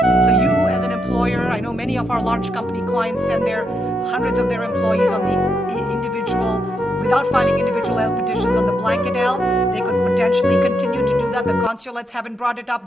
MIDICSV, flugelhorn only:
0, 0, Header, 1, 2, 480
1, 0, Start_track
1, 0, Key_signature, 2, "minor"
1, 0, Tempo, 520382
1, 17, Time_signature, 2, 2, 24, 8
1, 10762, End_track
2, 0, Start_track
2, 0, Title_t, "Flugelhorn"
2, 0, Program_c, 0, 56
2, 25, Note_on_c, 0, 78, 96
2, 350, Note_on_c, 0, 76, 85
2, 364, Note_off_c, 0, 78, 0
2, 649, Note_off_c, 0, 76, 0
2, 654, Note_on_c, 0, 74, 82
2, 1337, Note_off_c, 0, 74, 0
2, 1952, Note_on_c, 0, 66, 72
2, 2085, Note_on_c, 0, 67, 67
2, 2099, Note_off_c, 0, 66, 0
2, 2317, Note_on_c, 0, 66, 65
2, 2331, Note_off_c, 0, 67, 0
2, 2400, Note_on_c, 0, 70, 75
2, 2414, Note_off_c, 0, 66, 0
2, 2652, Note_on_c, 0, 71, 81
2, 2665, Note_off_c, 0, 70, 0
2, 2783, Note_off_c, 0, 71, 0
2, 2792, Note_on_c, 0, 71, 80
2, 2906, Note_on_c, 0, 73, 103
2, 2919, Note_off_c, 0, 71, 0
2, 3133, Note_off_c, 0, 73, 0
2, 3139, Note_on_c, 0, 71, 78
2, 3197, Note_off_c, 0, 71, 0
2, 3275, Note_on_c, 0, 70, 75
2, 3368, Note_off_c, 0, 70, 0
2, 3374, Note_on_c, 0, 66, 77
2, 3858, Note_on_c, 0, 70, 92
2, 3872, Note_off_c, 0, 66, 0
2, 3990, Note_on_c, 0, 71, 77
2, 4003, Note_off_c, 0, 70, 0
2, 4175, Note_off_c, 0, 71, 0
2, 4181, Note_on_c, 0, 76, 55
2, 4227, Note_on_c, 0, 74, 90
2, 4241, Note_off_c, 0, 76, 0
2, 4352, Note_on_c, 0, 73, 87
2, 4365, Note_off_c, 0, 74, 0
2, 4576, Note_off_c, 0, 73, 0
2, 4582, Note_on_c, 0, 71, 102
2, 4694, Note_on_c, 0, 67, 82
2, 4708, Note_off_c, 0, 71, 0
2, 4793, Note_on_c, 0, 66, 90
2, 4807, Note_off_c, 0, 67, 0
2, 5054, Note_on_c, 0, 67, 80
2, 5067, Note_off_c, 0, 66, 0
2, 5195, Note_on_c, 0, 66, 73
2, 5209, Note_off_c, 0, 67, 0
2, 5303, Note_on_c, 0, 70, 86
2, 5317, Note_off_c, 0, 66, 0
2, 5793, Note_on_c, 0, 66, 89
2, 5807, Note_off_c, 0, 70, 0
2, 5913, Note_on_c, 0, 67, 79
2, 5927, Note_off_c, 0, 66, 0
2, 6107, Note_off_c, 0, 67, 0
2, 6112, Note_on_c, 0, 67, 49
2, 6148, Note_on_c, 0, 66, 76
2, 6162, Note_off_c, 0, 67, 0
2, 6249, Note_off_c, 0, 66, 0
2, 6255, Note_on_c, 0, 70, 81
2, 6483, Note_off_c, 0, 70, 0
2, 6500, Note_on_c, 0, 71, 89
2, 6623, Note_off_c, 0, 71, 0
2, 6630, Note_on_c, 0, 71, 72
2, 6735, Note_off_c, 0, 71, 0
2, 6761, Note_on_c, 0, 73, 105
2, 6977, Note_off_c, 0, 73, 0
2, 6992, Note_on_c, 0, 71, 73
2, 7118, Note_on_c, 0, 70, 80
2, 7132, Note_off_c, 0, 71, 0
2, 7235, Note_on_c, 0, 66, 73
2, 7249, Note_off_c, 0, 70, 0
2, 7702, Note_on_c, 0, 70, 88
2, 7715, Note_off_c, 0, 66, 0
2, 7749, Note_on_c, 0, 67, 82
2, 7763, Note_off_c, 0, 70, 0
2, 7782, Note_on_c, 0, 70, 101
2, 7796, Note_off_c, 0, 67, 0
2, 7841, Note_on_c, 0, 71, 84
2, 7854, Note_off_c, 0, 70, 0
2, 8076, Note_off_c, 0, 71, 0
2, 8188, Note_on_c, 0, 73, 100
2, 8258, Note_on_c, 0, 74, 76
2, 8272, Note_off_c, 0, 73, 0
2, 8325, Note_on_c, 0, 73, 80
2, 8339, Note_off_c, 0, 74, 0
2, 8435, Note_on_c, 0, 71, 82
2, 8449, Note_off_c, 0, 73, 0
2, 8558, Note_on_c, 0, 67, 70
2, 8572, Note_off_c, 0, 71, 0
2, 8646, Note_off_c, 0, 67, 0
2, 8651, Note_on_c, 0, 66, 102
2, 8879, Note_off_c, 0, 66, 0
2, 8906, Note_on_c, 0, 66, 74
2, 9032, Note_on_c, 0, 70, 84
2, 9046, Note_off_c, 0, 66, 0
2, 9061, Note_on_c, 0, 67, 66
2, 9075, Note_off_c, 0, 70, 0
2, 9084, Note_on_c, 0, 70, 86
2, 9098, Note_off_c, 0, 67, 0
2, 9127, Note_on_c, 0, 71, 90
2, 9141, Note_off_c, 0, 70, 0
2, 9612, Note_off_c, 0, 71, 0
2, 9620, Note_on_c, 0, 73, 106
2, 9842, Note_off_c, 0, 73, 0
2, 9860, Note_on_c, 0, 73, 82
2, 10006, Note_on_c, 0, 70, 80
2, 10020, Note_off_c, 0, 73, 0
2, 10111, Note_on_c, 0, 71, 90
2, 10125, Note_off_c, 0, 70, 0
2, 10333, Note_on_c, 0, 70, 88
2, 10347, Note_off_c, 0, 71, 0
2, 10463, Note_off_c, 0, 70, 0
2, 10469, Note_on_c, 0, 70, 66
2, 10557, Note_off_c, 0, 70, 0
2, 10563, Note_on_c, 0, 70, 92
2, 10762, Note_off_c, 0, 70, 0
2, 10762, End_track
0, 0, End_of_file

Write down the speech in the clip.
So, you as an employer, I know many of our large company clients send their hundreds of their employees on the individual without filing individual L petitions on the blanket L. They could potentially continue to do that. The consulates haven't brought it up.